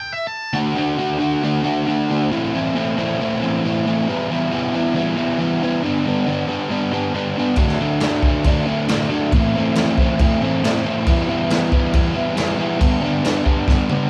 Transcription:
0.00 G5
0.12 E5
0.27 A5
0.53 D3 A3 D4 F#4
0.76 D3 A3 D4 F#4
0.98 D3 A3 D4 F#4
1.19 D3 A3 D4 F#4
1.43 D3 A3 D4 F#4
1.62 D3 A3 D4 F#4
1.86 D3 A3 D4 F#4
2.09 D3 A3 D4 F#4
2.30 A2 E3 A3 C4 E4
2.53 A2 E3 A3 C4 E4
2.74 A2 E3 A3 C4 E4
2.97 A2 E3 A3 C4 E4
3.20 A2 E3 A3 C4 E4
3.41 A2 E3 A3 C4 E4
3.65 A2 E3 A3 C4 E4
3.86 A2 E3 A3 C4 E4
4.08 E3 G3 B3 E4
4.30 E3 G3 B3 E4
4.52 E3 G3 B3 E4
4.73 E3 G3 B3 E4
4.94 E3 G3 B3 E4
5.16 E3 G3 B3 E4
5.39 E3 G3 B3 E4
5.63 E3 G3 B3 E4
5.83 G2 D3 G3 B3 D4
6.05 G2 D3 G3 B3 D4
6.27 G2 D3 G3 B3 D4
6.46 G2 D3 G3 B3 D4
6.69 G2 D3 G3 B3 D4
6.91 G2 D3 G3 B3 D4
7.13 G2 D3 G3 B3 D4
7.37 G2 D3 G3 B3 D4
7.56 D3 F#3 A3 D4, kick, crash
7.68 snare
7.80 D3 F#3 A3 D4
8.00 D3 F#3 A3 D4, snare, crash
8.23 D3 F#3 A3 D4, kick
8.44 D3 F#3 A3 D4, kick, crash
8.66 D3 F#3 A3 D4
8.89 D3 F#3 A3 D4, snare, crash
9.09 D3 F#3 A3 D4
9.32 A2 E3 A3 C4 E4, kick, crash
9.56 A2 E3 A3 C4 E4
9.75 A2 E3 A3 C4 E4, snare, crash
9.98 A2 E3 A3 C4 E4, kick
10.19 A2 E3 A3 C4 E4, kick, crash
10.40 A2 E3 A3 C4 E4
10.63 A2 E3 A3 C4 E4, snare, crash
10.85 A2 E3 A3 C4 E4
11.07 E3 G3 B3 E4, kick, crash
11.28 E3 G3 B3 E4
11.50 E3 G3 B3 E4, snare, crash
11.72 E3 G3 B3 E4, kick
11.93 E3 G3 B3 E4, kick, crash
12.15 E3 G3 B3 E4
12.35 E3 G3 B3 E4, snare, crash
12.58 E3 G3 B3 E4
12.79 G2 D3 G3 B3 D4, kick, crash
13.01 G2 D3 G3 B3 D4
13.22 G2 D3 G3 B3 D4, snare, crash
13.45 G2 D3 G3 B3 D4, kick
13.67 G2 D3 G3 B3 D4, kick, snare
13.89 G2 D3 G3 B3 D4, high tom

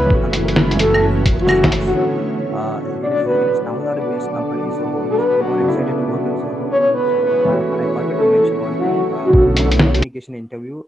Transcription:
Already playing: C#3 B3 C#4 E4 B4
0.06 E3 F#4 C#5
0.10 F#1 A3, kick
0.14 F#4
0.33 closed hi-hat
0.48 closed hi-hat
0.56 snare
0.71 closed hi-hat
0.76 E3, closed hi-hat
0.80 A3 A4
0.84 F#4
0.95 claves
1.26 kick, closed hi-hat
1.41 F#4
1.47 E3 A3 F#4, claves
1.64 kick, snare, closed hi-hat
1.72 closed hi-hat
1.87 F#4
1.91 D3 B3 D4 F#4 A4
1.95 B3 A4 D5
3.02 D5
3.10 D5
3.26 B4
5.10 A4
5.18 B4
5.41 F#4
5.60 C#3 C#4 E4 G#4 C#5
5.64 B3
5.68 E4
6.71 C#5
6.79 C#5
6.94 B4
7.26 B4
7.45 E3 A3 F#4
7.53 F#4
8.18 A4
8.79 F#4
9.25 F#4
9.29 D3 F#4, kick
9.33 B1 A3 B3 D4 F#4 B4
9.37 A4
9.56 closed hi-hat
9.72 closed hi-hat
9.79 snare
9.95 closed hi-hat
9.99 D3

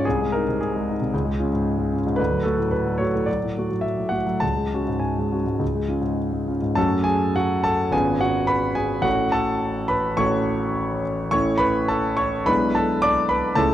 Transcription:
0.05 C2 G#4
0.21 G#3
0.32 D#4 A#4
0.48 C3
0.61 G#4
0.76 G#3
0.89 D#4
1.01 C3
1.14 C#2
1.25 G#3
1.39 C#4 F4
1.53 G#2
1.78 G#3
1.92 C#4 F4
2.07 G#2
2.16 D2 B4
2.31 F#3
2.43 A3 F#4 A4
2.58 A2
2.71 B4
2.86 F#3
2.98 A3 F#4 C#5
3.14 A2
3.26 F#3 D5
3.43 A2
3.58 A3 F#4
3.70 F#3
3.81 E5
3.97 A2
4.09 A3 F#4 F#5
4.26 F#3
4.40 C#2 A5
4.56 G#3
4.74 C#4 F#4
4.88 G#2
4.99 G#5
5.19 G#3
5.32 C#4 F#4
5.46 G#2
5.59 C#2
5.75 G#3
5.89 C#4 F4
6.02 G#2
6.33 G#3
6.47 C#4 F4
6.62 G#2
6.75 F#2 A3 C#4 F#4 A4 A5
7.04 G#4 G#5
7.36 F#4 F#5
7.64 A4 A5
7.91 G#1 B3 C#4 F4 G#4 G#5
8.21 F#4 F#5
8.47 B4 B5
8.75 G#4 G#5
9.02 A1 A3 C#4 F#4 F#5
9.32 A4 A5
9.88 B4 B5
10.17 A1 A3 C#4 F#4 C#5 C#6
11.31 A1 A3 C#4 E4 C#5 C#6
11.58 B4 B5
11.88 A4 A5
12.17 C#5 C#6
12.45 B1 G#3 D4 E4 B4 B5
12.75 A4 A5
13.02 D5 D6
13.29 B4 B5
13.55 C#2 A3 C#4 E4 A4 A5

